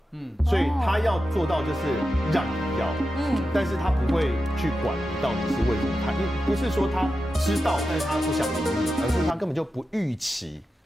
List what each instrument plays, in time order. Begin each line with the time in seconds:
0.39 analog synth bass D#2, supersaw synth G3 C4 D#4 A#4 C5
0.61 high conga
2.02 high conga
2.13 analog synth bass D#2
2.35 high conga
3.00 high conga
3.33 high conga
3.54 high conga
3.87 analog synth bass C#2, supersaw synth F3 G#3 C#4 G#4 C#5
4.09 high conga
5.50 high conga
5.61 analog synth bass C#2
5.83 high conga
6.48 high conga
6.81 high conga
7.02 high conga
7.35 analog synth bass D#2, supersaw synth A#3 C4 D#4 G4 C5 D#5, shaker
7.46 supersaw synth D#4
7.56 supersaw synth D#4, high conga, shaker
7.67 supersaw synth F5, shaker
7.78 supersaw synth D#4, shaker
7.89 supersaw synth D#4
8.00 supersaw synth D5, shaker
8.11 supersaw synth D#4, shaker
8.22 supersaw synth D#4, shaker
8.32 supersaw synth D#4, shaker
8.43 supersaw synth C5, shaker
8.54 supersaw synth D#4, shaker
8.65 supersaw synth A#4, shaker
8.76 supersaw synth D#4
8.87 supersaw synth D#4, shaker
8.97 supersaw synth D#4, high conga, shaker
9.09 analog synth bass D#2, supersaw synth A#4, shaker
9.20 supersaw synth D#4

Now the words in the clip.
嗯，所以他要做到就是让你要，嗯，但是他不会去管你到底是为什么。他一不是说他知道，但是他不想理你，而是他根本就不预期